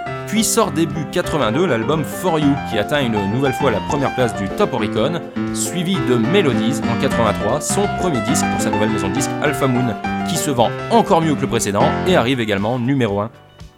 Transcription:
<<
  \new Staff \with { instrumentName = "Grand piano" } { \time 2/4 \key f \major \tempo 4 = 102 e''2 | d''16 c''16 bes'16 a'16 bes'16 c''16 d''16 e''16 | f''16 g''16 f''8. a''8 g''16 | a''16 bes''16 a''16 g''16 f''16 d''8 c''16~ |
c''2~ | c''4. r8 | d''16 e''16 d''8. f''8 e''16 | f''16 g''8 a''8. g''8 |
f''16 e''16 f''8 g''16 f''16 d''8 | c''16 e''16 c''8 e''4 | <f, c a c' f' a' f''>8 r4. | }
  \new Staff \with { instrumentName = "Grand piano" } { \time 2/4 \key f \major c8 <g c' g'>8 g,8 <g c' g'>8 | c8 <g c' g'>8 g,8 <g c' g'>8 | f,8 <a c' f'>8 c,8 <a c' f'>8 | f,8 <a c' f'>8 c,8 <a c' f'>8 |
a,8 <a c' f'>8 a,8 <a c' f'>8 | <c e'>8 <bes, d'>8 <a, c'>8 <g, bes>8 | f,8 <a c' f'>8 c,8 <a c' f'>8 | <g, b>8 <a, c'>8 <c e'>8 <b, d'>8 |
c8 <g bes g'>8 g,8 <g bes g'>8 | c8 <g bes g'>8 g,8 <g bes g'>8 | r2 | }
>>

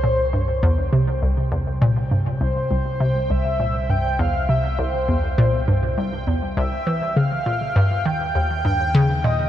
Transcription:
<<
  \new Staff \with { instrumentName = "Synth texture" } { \time 4/4 \key c \phrygian \tempo 4 = 101 g''1~ | g''1~ | g''1~ | g''1 | }
  \new Staff \with { instrumentName = "Soft synth lead" } { \time 4/4 \key c \phrygian c''4. r2 r8 | c''4. e''4 g''8 f''8 e''8 | c''2 r4 e''4 | f''4. g''2 ees''8 | }
  \new Staff \with { instrumentName = "Synth arpeggio sound" } { \clef bass \time 4/4 \key c \phrygian bes,8 g,8 e,8 c8 c,8 e,8 bes,8 g,8 | c,8 c,8 c8 c,8 bes,8 g,8 e,8 c8 | c,8 e,8 bes,8 g,8 c,8 e,8 c,8 e8 | des8 bes,8 g,8 ees8 ees,8 g,8 des8 bes,8 | }
  \new Staff \with { instrumentName = "Synth drone" } { \clef bass \time 4/4 \key c \phrygian c,1~ | c,1~ | c,1 | ees,1 | }
>>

